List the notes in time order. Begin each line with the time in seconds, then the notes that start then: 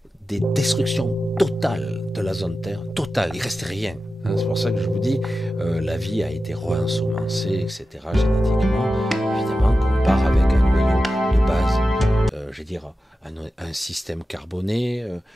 0.38 A2 E3
0.42 G4 C5
1.37 finger snap
3.31 finger snap
4.24 A2 E3
4.29 G4 B4
4.37 C5
5.24 finger snap
6.68 A2 E3 G4 C5
7.18 finger snap
8.12 A1 A2 A3 G4 A4 E5 G5 C6, kick
8.18 C5
8.62 G3
8.89 C2
9.11 E4, finger snap
9.60 C2, kick
10.07 G3 C4 E4
10.34 kick
10.56 kick
11.05 finger snap
11.31 B1, kick
11.53 A#1
11.99 A1 A2 A3 G4 A5, kick, closed hi-hat
12.05 A4